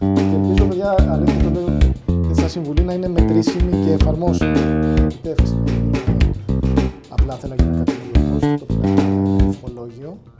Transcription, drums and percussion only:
0.03 closed hi-hat soft
0.16 snare medium
0.16 closed hi-hat medium
0.31 closed hi-hat soft
0.44 open hi-hat medium
0.58 kick medium
0.58 snare soft
0.58 closed hi-hat soft
0.72 closed hi-hat medium
0.85 closed hi-hat soft
0.98 kick medium
0.98 closed hi-hat medium
1.14 closed hi-hat soft
1.27 snare loud
1.27 closed hi-hat medium
1.40 kick medium
1.40 snare soft
1.54 open hi-hat medium
1.81 kick loud
1.81 closed hi-hat medium
1.96 closed hi-hat soft
2.09 closed hi-hat medium
2.24 closed hi-hat soft
2.37 snare loud
2.37 closed hi-hat medium
2.65 closed hi-hat medium
2.77 kick medium
2.91 closed hi-hat medium
3.05 closed hi-hat soft
3.18 kick medium
3.18 closed hi-hat medium
3.32 closed hi-hat soft
3.46 snare medium
3.46 closed hi-hat medium
3.60 kick medium
3.60 closed hi-hat soft
3.73 open hi-hat medium
3.99 kick loud
3.99 closed hi-hat medium
4.14 closed hi-hat soft
4.28 closed hi-hat soft
4.42 closed hi-hat soft
4.55 snare medium
4.55 closed hi-hat medium
4.69 closed hi-hat soft
4.83 open hi-hat medium
4.97 kick medium
4.97 closed hi-hat soft
5.10 closed hi-hat medium
5.25 closed hi-hat soft
5.38 kick medium
5.38 closed hi-hat medium
5.52 closed hi-hat soft
5.66 snare soft
5.93 snare medium
6.07 floor tom medium
6.20 kick medium
6.20 closed hi-hat medium
6.34 closed hi-hat soft
6.49 closed hi-hat medium
6.63 snare soft
6.63 closed hi-hat soft
6.76 snare medium
6.76 closed hi-hat medium
7.04 closed hi-hat medium
7.18 kick medium
7.31 closed hi-hat medium
7.46 closed hi-hat soft
7.59 kick medium
7.59 closed hi-hat medium
7.73 closed hi-hat soft
7.87 snare loud
7.87 closed hi-hat medium
8.01 snare soft
8.01 closed hi-hat soft
8.15 kick medium
8.15 open hi-hat medium
8.43 closed hi-hat medium
8.58 closed hi-hat soft
8.70 closed hi-hat medium
8.85 snare soft
8.85 closed hi-hat soft
8.97 snare loud
8.97 closed hi-hat medium
9.12 closed hi-hat soft
9.26 open hi-hat medium
9.39 kick medium
9.39 closed hi-hat soft
9.53 closed hi-hat medium
9.67 closed hi-hat soft

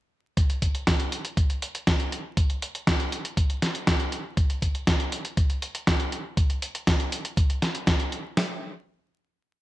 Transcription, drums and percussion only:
0.37 kick loud
0.37 closed hi-hat medium
0.50 closed hi-hat soft
0.62 kick medium
0.62 closed hi-hat medium
0.75 closed hi-hat soft
0.87 kick loud
0.87 snare loud
0.87 closed hi-hat medium
1.00 closed hi-hat soft
1.12 closed hi-hat medium
1.25 closed hi-hat soft
1.37 kick loud
1.37 closed hi-hat medium
1.50 closed hi-hat soft
1.62 closed hi-hat medium
1.75 closed hi-hat soft
1.87 kick loud
1.87 snare loud
1.87 closed hi-hat medium
2.00 closed hi-hat soft
2.12 closed hi-hat soft
2.37 kick loud
2.37 closed hi-hat medium
2.50 closed hi-hat soft
2.62 closed hi-hat medium
2.75 closed hi-hat soft
2.87 kick loud
2.87 snare loud
2.87 closed hi-hat medium
3.00 closed hi-hat soft
3.12 closed hi-hat medium
3.25 closed hi-hat soft
3.37 kick loud
3.37 closed hi-hat medium
3.50 closed hi-hat soft
3.62 snare medium
3.62 closed hi-hat medium
3.75 closed hi-hat soft
3.87 kick loud
3.87 snare loud
3.87 closed hi-hat medium
4.00 closed hi-hat soft
4.12 closed hi-hat soft
4.37 kick loud
4.37 closed hi-hat medium
4.50 closed hi-hat soft
4.62 kick medium
4.62 closed hi-hat medium
4.75 closed hi-hat soft
4.87 kick loud
4.87 snare loud
4.87 closed hi-hat medium
5.00 closed hi-hat soft
5.12 closed hi-hat medium
5.25 closed hi-hat soft
5.37 kick loud
5.37 closed hi-hat medium
5.50 closed hi-hat soft
5.62 closed hi-hat medium
5.75 closed hi-hat soft
5.87 kick loud
5.87 snare loud
5.87 closed hi-hat medium
6.00 closed hi-hat soft
6.12 closed hi-hat soft
6.37 kick loud
6.37 closed hi-hat medium
6.50 closed hi-hat soft
6.62 closed hi-hat medium
6.75 closed hi-hat soft
6.87 kick loud
6.87 snare loud
6.87 closed hi-hat medium
7.00 closed hi-hat soft
7.12 closed hi-hat medium
7.25 closed hi-hat soft
7.37 kick loud
7.37 closed hi-hat medium
7.50 closed hi-hat soft
7.62 snare medium
7.62 closed hi-hat medium
7.75 closed hi-hat soft
7.87 kick loud
7.87 snare loud
7.87 closed hi-hat medium
8.00 closed hi-hat soft
8.12 closed hi-hat soft
8.37 snare loud

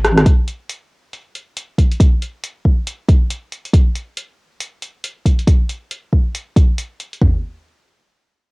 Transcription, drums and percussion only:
0.04 cross-stick medium
0.04 closed hi-hat soft
0.17 cross-stick medium
0.17 closed hi-hat soft
0.26 kick loud
0.26 closed hi-hat medium
0.48 closed hi-hat soft
0.70 closed hi-hat medium
1.13 closed hi-hat medium
1.35 closed hi-hat soft
1.57 closed hi-hat medium
1.78 kick medium
1.78 closed hi-hat soft
1.91 closed hi-hat soft
2.00 kick loud
2.00 closed hi-hat medium
2.22 closed hi-hat soft
2.44 closed hi-hat medium
2.65 kick medium
2.87 closed hi-hat medium
3.08 kick medium
3.08 closed hi-hat soft
3.30 closed hi-hat medium
3.52 closed hi-hat soft
3.65 closed hi-hat soft
3.74 kick loud
3.74 closed hi-hat medium
3.96 closed hi-hat medium
4.18 closed hi-hat medium
4.61 closed hi-hat medium
4.83 closed hi-hat soft
5.04 closed hi-hat medium
5.26 kick medium
5.26 closed hi-hat soft
5.39 closed hi-hat soft
5.48 kick loud
5.48 closed hi-hat medium
5.69 closed hi-hat soft
5.91 closed hi-hat medium
6.13 kick medium
6.35 closed hi-hat medium
6.56 kick loud
6.56 closed hi-hat medium
6.78 closed hi-hat medium
7.00 closed hi-hat soft
7.13 closed hi-hat soft
7.21 kick loud
7.21 floor tom medium

